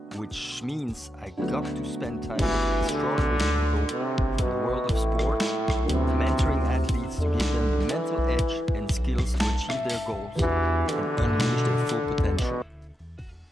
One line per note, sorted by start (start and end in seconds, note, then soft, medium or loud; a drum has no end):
0.00 1.33 D3 medium
0.00 1.34 G3 medium
0.00 1.35 A3 medium
0.00 1.37 B3 medium
0.00 1.38 F#4 medium
1.37 2.34 D3 medium
1.37 2.39 F#3 medium
1.37 2.38 A3 medium
1.37 2.40 B3 medium
1.42 2.40 F#4 medium
2.35 2.83 G1 loud
2.35 5.83 D3 medium
2.35 5.84 G3 medium
2.35 kick loud
2.35 closed hi-hat medium
2.35 crash loud
2.40 2.92 E3 loud
2.40 5.85 A3 medium
2.40 5.86 B3 medium
2.44 5.88 F#4 medium
2.89 3.90 D3 loud
2.89 closed hi-hat medium
3.18 3.41 B1 medium
3.18 kick loud
3.39 3.83 D2 loud
3.39 snare loud
3.39 closed hi-hat medium
3.89 4.42 C3 loud
3.89 closed hi-hat medium
4.18 4.37 G1 medium
4.18 kick loud
4.38 4.92 B2 loud
4.38 kick medium
4.38 closed hi-hat medium
4.68 4.77 A1 soft
4.89 5.33 A1 loud
4.89 5.92 A2 loud
4.89 kick loud
4.89 closed hi-hat medium
5.19 cross-stick medium
5.40 snare loud
5.40 closed hi-hat medium
5.68 5.87 B1 medium
5.68 kick medium
5.68 cross-stick medium
5.85 6.33 D2 loud
5.85 9.83 D3 medium
5.85 9.84 F#3 medium
5.89 6.88 C3 loud
5.89 9.85 B3 medium
5.89 9.86 C4 medium
5.89 closed hi-hat medium
5.94 9.88 E4 medium
6.39 6.83 D2 loud
6.39 kick loud
6.39 closed hi-hat medium
6.89 kick medium
6.89 closed hi-hat medium
7.18 7.37 E2 loud
7.18 7.92 D3 loud
7.39 7.83 C2 loud
7.39 snare loud
7.39 closed hi-hat medium
7.89 8.90 E3 loud
7.89 closed hi-hat medium
8.18 8.36 B1 medium
8.39 kick medium
8.39 closed hi-hat medium
8.68 8.77 B1 soft
8.68 kick loud
8.89 9.59 B1 loud
8.89 kick loud
8.89 closed hi-hat medium
9.18 kick loud
9.18 cross-stick medium
9.40 9.66 A5 medium
9.40 snare loud
9.40 closed hi-hat medium
9.69 10.35 E5 medium
9.69 cross-stick medium
9.90 open hi-hat medium
10.35 10.83 E2 loud
10.35 12.62 E3 medium
10.35 12.62 G4 medium
10.35 kick loud
10.35 closed hi-hat medium
10.40 10.92 E3 loud
10.40 12.62 B3 medium
10.40 12.62 D4 medium
10.44 12.62 F#4 medium
10.89 12.41 D3 loud
10.89 closed hi-hat medium
11.18 11.37 G2 medium
11.18 kick loud
11.39 11.83 B2 loud
11.39 snare loud
11.39 closed hi-hat medium
11.89 closed hi-hat medium
12.18 12.37 E2 medium
12.18 kick loud
12.39 12.62 B2 loud
12.39 kick medium
12.39 closed hi-hat medium